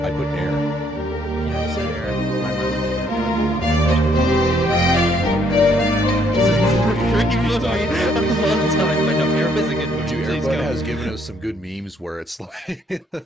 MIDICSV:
0, 0, Header, 1, 6, 480
1, 0, Start_track
1, 0, Key_signature, -3, "major"
1, 0, Tempo, 530504
1, 876, Time_signature, 2, 2, 24, 8
1, 3752, Tempo, 552486
1, 5672, Tempo, 617284
1, 6632, Tempo, 641711
1, 10654, End_track
2, 0, Start_track
2, 0, Title_t, "Violin section"
2, 0, Program_c, 0, 48
2, 0, Note_on_c, 0, 74, 69
2, 858, Note_off_c, 0, 74, 0
2, 876, Note_on_c, 0, 70, 74
2, 1354, Note_on_c, 0, 79, 79
2, 1356, Note_off_c, 0, 70, 0
2, 1591, Note_off_c, 0, 79, 0
2, 1605, Note_on_c, 0, 77, 87
2, 1678, Note_off_c, 0, 77, 0
2, 1844, Note_on_c, 0, 75, 93
2, 2779, Note_off_c, 0, 75, 0
2, 2799, Note_on_c, 0, 70, 93
2, 3266, Note_off_c, 0, 70, 0
2, 3272, Note_on_c, 0, 77, 113
2, 3344, Note_off_c, 0, 77, 0
2, 3516, Note_on_c, 0, 75, 94
2, 3589, Note_off_c, 0, 75, 0
2, 3753, Note_on_c, 0, 72, 113
2, 4212, Note_off_c, 0, 72, 0
2, 4233, Note_on_c, 0, 79, 124
2, 4458, Note_off_c, 0, 79, 0
2, 4467, Note_on_c, 0, 77, 110
2, 4698, Note_off_c, 0, 77, 0
2, 4705, Note_on_c, 0, 70, 101
2, 4775, Note_off_c, 0, 70, 0
2, 4948, Note_on_c, 0, 74, 104
2, 5177, Note_off_c, 0, 74, 0
2, 5182, Note_on_c, 0, 77, 107
2, 5251, Note_off_c, 0, 77, 0
2, 5435, Note_on_c, 0, 75, 92
2, 5504, Note_off_c, 0, 75, 0
2, 5680, Note_on_c, 0, 74, 106
2, 5901, Note_off_c, 0, 74, 0
2, 5903, Note_on_c, 0, 72, 94
2, 6138, Note_off_c, 0, 72, 0
2, 6143, Note_on_c, 0, 70, 82
2, 6626, Note_off_c, 0, 70, 0
2, 6641, Note_on_c, 0, 75, 96
2, 9125, Note_off_c, 0, 75, 0
2, 10654, End_track
3, 0, Start_track
3, 0, Title_t, "Violin section"
3, 0, Program_c, 1, 48
3, 0, Note_on_c, 1, 70, 64
3, 872, Note_off_c, 1, 70, 0
3, 881, Note_on_c, 1, 67, 65
3, 1352, Note_on_c, 1, 75, 80
3, 1359, Note_off_c, 1, 67, 0
3, 1587, Note_on_c, 1, 74, 70
3, 1595, Note_off_c, 1, 75, 0
3, 1832, Note_off_c, 1, 74, 0
3, 1840, Note_on_c, 1, 72, 79
3, 2777, Note_off_c, 1, 72, 0
3, 2800, Note_on_c, 1, 65, 83
3, 3275, Note_off_c, 1, 65, 0
3, 3281, Note_on_c, 1, 74, 104
3, 3512, Note_off_c, 1, 74, 0
3, 3520, Note_on_c, 1, 72, 87
3, 3757, Note_off_c, 1, 72, 0
3, 3769, Note_on_c, 1, 67, 96
3, 4227, Note_on_c, 1, 75, 112
3, 4229, Note_off_c, 1, 67, 0
3, 4460, Note_off_c, 1, 75, 0
3, 4462, Note_on_c, 1, 74, 86
3, 4532, Note_off_c, 1, 74, 0
3, 4699, Note_on_c, 1, 67, 84
3, 4769, Note_off_c, 1, 67, 0
3, 4946, Note_on_c, 1, 70, 87
3, 5176, Note_off_c, 1, 70, 0
3, 5187, Note_on_c, 1, 74, 104
3, 5422, Note_off_c, 1, 74, 0
3, 5426, Note_on_c, 1, 72, 87
3, 5674, Note_on_c, 1, 70, 90
3, 5675, Note_off_c, 1, 72, 0
3, 5902, Note_on_c, 1, 68, 81
3, 5903, Note_off_c, 1, 70, 0
3, 6138, Note_off_c, 1, 68, 0
3, 6140, Note_on_c, 1, 65, 73
3, 6624, Note_off_c, 1, 65, 0
3, 6641, Note_on_c, 1, 63, 83
3, 9125, Note_off_c, 1, 63, 0
3, 10654, End_track
4, 0, Start_track
4, 0, Title_t, "Viola section"
4, 0, Program_c, 2, 48
4, 0, Note_on_c, 2, 62, 68
4, 855, Note_off_c, 2, 62, 0
4, 878, Note_on_c, 2, 67, 53
4, 879, Note_on_c, 2, 55, 49
4, 989, Note_off_c, 2, 55, 0
4, 989, Note_off_c, 2, 67, 0
4, 1000, Note_on_c, 2, 70, 46
4, 1001, Note_on_c, 2, 58, 43
4, 1118, Note_off_c, 2, 70, 0
4, 1119, Note_off_c, 2, 58, 0
4, 1121, Note_on_c, 2, 55, 47
4, 1122, Note_on_c, 2, 67, 48
4, 1239, Note_off_c, 2, 55, 0
4, 1239, Note_off_c, 2, 67, 0
4, 1241, Note_on_c, 2, 70, 48
4, 1243, Note_on_c, 2, 58, 48
4, 1359, Note_off_c, 2, 70, 0
4, 1360, Note_off_c, 2, 58, 0
4, 1362, Note_on_c, 2, 67, 50
4, 1364, Note_on_c, 2, 55, 49
4, 1471, Note_off_c, 2, 67, 0
4, 1472, Note_off_c, 2, 55, 0
4, 1479, Note_on_c, 2, 58, 50
4, 1480, Note_on_c, 2, 70, 53
4, 1597, Note_on_c, 2, 67, 51
4, 1598, Note_off_c, 2, 58, 0
4, 1598, Note_off_c, 2, 70, 0
4, 1598, Note_on_c, 2, 55, 54
4, 1712, Note_on_c, 2, 58, 49
4, 1714, Note_on_c, 2, 70, 52
4, 1717, Note_off_c, 2, 55, 0
4, 1717, Note_off_c, 2, 67, 0
4, 1834, Note_on_c, 2, 63, 58
4, 1835, Note_off_c, 2, 58, 0
4, 1835, Note_off_c, 2, 70, 0
4, 1835, Note_on_c, 2, 67, 63
4, 1947, Note_off_c, 2, 63, 0
4, 1947, Note_off_c, 2, 67, 0
4, 1957, Note_on_c, 2, 60, 53
4, 1957, Note_on_c, 2, 63, 52
4, 2064, Note_off_c, 2, 63, 0
4, 2075, Note_on_c, 2, 63, 53
4, 2076, Note_on_c, 2, 67, 57
4, 2077, Note_off_c, 2, 60, 0
4, 2184, Note_off_c, 2, 63, 0
4, 2195, Note_on_c, 2, 60, 58
4, 2195, Note_on_c, 2, 63, 55
4, 2196, Note_off_c, 2, 67, 0
4, 2304, Note_off_c, 2, 63, 0
4, 2315, Note_off_c, 2, 60, 0
4, 2315, Note_on_c, 2, 63, 62
4, 2317, Note_on_c, 2, 67, 59
4, 2425, Note_off_c, 2, 63, 0
4, 2428, Note_off_c, 2, 67, 0
4, 2435, Note_on_c, 2, 63, 65
4, 2437, Note_on_c, 2, 60, 60
4, 2552, Note_off_c, 2, 63, 0
4, 2556, Note_off_c, 2, 60, 0
4, 2563, Note_on_c, 2, 63, 61
4, 2564, Note_on_c, 2, 67, 65
4, 2669, Note_off_c, 2, 63, 0
4, 2679, Note_off_c, 2, 67, 0
4, 2679, Note_on_c, 2, 60, 61
4, 2679, Note_on_c, 2, 63, 61
4, 2797, Note_off_c, 2, 60, 0
4, 2797, Note_off_c, 2, 63, 0
4, 2799, Note_on_c, 2, 65, 70
4, 2802, Note_on_c, 2, 58, 78
4, 2875, Note_off_c, 2, 58, 0
4, 3046, Note_on_c, 2, 56, 81
4, 3118, Note_off_c, 2, 56, 0
4, 3242, Note_off_c, 2, 65, 0
4, 3286, Note_on_c, 2, 58, 78
4, 3288, Note_on_c, 2, 67, 77
4, 3748, Note_off_c, 2, 67, 0
4, 3750, Note_off_c, 2, 58, 0
4, 3759, Note_on_c, 2, 67, 85
4, 3760, Note_on_c, 2, 60, 75
4, 4215, Note_off_c, 2, 67, 0
4, 4216, Note_off_c, 2, 60, 0
4, 4227, Note_on_c, 2, 65, 71
4, 4228, Note_on_c, 2, 60, 76
4, 4687, Note_off_c, 2, 60, 0
4, 4696, Note_off_c, 2, 65, 0
4, 4698, Note_on_c, 2, 58, 84
4, 4699, Note_on_c, 2, 63, 90
4, 5673, Note_on_c, 2, 55, 79
4, 5674, Note_on_c, 2, 62, 71
4, 5675, Note_off_c, 2, 58, 0
4, 5675, Note_off_c, 2, 63, 0
4, 6129, Note_off_c, 2, 55, 0
4, 6129, Note_off_c, 2, 62, 0
4, 6139, Note_on_c, 2, 53, 65
4, 6140, Note_on_c, 2, 62, 63
4, 6443, Note_off_c, 2, 62, 0
4, 6449, Note_off_c, 2, 53, 0
4, 6630, Note_on_c, 2, 55, 88
4, 6630, Note_on_c, 2, 63, 82
4, 9120, Note_off_c, 2, 55, 0
4, 9120, Note_off_c, 2, 63, 0
4, 10654, End_track
5, 0, Start_track
5, 0, Title_t, "Cello section"
5, 0, Program_c, 3, 48
5, 0, Note_on_c, 3, 50, 62
5, 858, Note_off_c, 3, 50, 0
5, 875, Note_on_c, 3, 39, 57
5, 1800, Note_off_c, 3, 39, 0
5, 1841, Note_on_c, 3, 36, 66
5, 2797, Note_off_c, 3, 36, 0
5, 2799, Note_on_c, 3, 38, 76
5, 3242, Note_off_c, 3, 38, 0
5, 3283, Note_on_c, 3, 39, 81
5, 3758, Note_off_c, 3, 39, 0
5, 3764, Note_on_c, 3, 40, 87
5, 4227, Note_off_c, 3, 40, 0
5, 4231, Note_on_c, 3, 41, 91
5, 4688, Note_off_c, 3, 41, 0
5, 4699, Note_on_c, 3, 43, 78
5, 5167, Note_off_c, 3, 43, 0
5, 5179, Note_on_c, 3, 44, 89
5, 5675, Note_off_c, 3, 44, 0
5, 5675, Note_on_c, 3, 46, 85
5, 6132, Note_off_c, 3, 46, 0
5, 6141, Note_on_c, 3, 46, 70
5, 6444, Note_off_c, 3, 46, 0
5, 6639, Note_on_c, 3, 51, 86
5, 9124, Note_off_c, 3, 51, 0
5, 10654, End_track
6, 0, Start_track
6, 0, Title_t, "Double bass section"
6, 0, Program_c, 4, 48
6, 0, Note_on_c, 4, 38, 62
6, 854, Note_off_c, 4, 38, 0
6, 878, Note_on_c, 4, 39, 55
6, 1802, Note_off_c, 4, 39, 0
6, 1839, Note_on_c, 4, 36, 64
6, 2795, Note_off_c, 4, 36, 0
6, 2796, Note_on_c, 4, 38, 75
6, 3240, Note_off_c, 4, 38, 0
6, 3276, Note_on_c, 4, 39, 85
6, 3754, Note_off_c, 4, 39, 0
6, 3759, Note_on_c, 4, 28, 77
6, 4225, Note_off_c, 4, 28, 0
6, 4226, Note_on_c, 4, 29, 89
6, 4685, Note_off_c, 4, 29, 0
6, 4698, Note_on_c, 4, 31, 82
6, 5167, Note_off_c, 4, 31, 0
6, 5176, Note_on_c, 4, 32, 92
6, 5674, Note_off_c, 4, 32, 0
6, 5676, Note_on_c, 4, 34, 78
6, 6130, Note_off_c, 4, 34, 0
6, 6140, Note_on_c, 4, 34, 69
6, 6443, Note_off_c, 4, 34, 0
6, 6635, Note_on_c, 4, 39, 88
6, 9122, Note_off_c, 4, 39, 0
6, 10654, End_track
0, 0, End_of_file